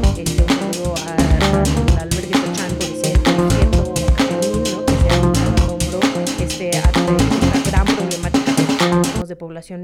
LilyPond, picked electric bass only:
\new Staff \with { instrumentName = "Picked electric bass" } { \clef bass \time 4/4 \key f \mixolydian \tempo 4 = 130 g,,8 r2 d,4. | f,,8 r2. a,,8 | f,,8 r2 f,,8 c,8 a,,8 | f,,8 r2. a,,8 |
f,,8 r2. r8 | }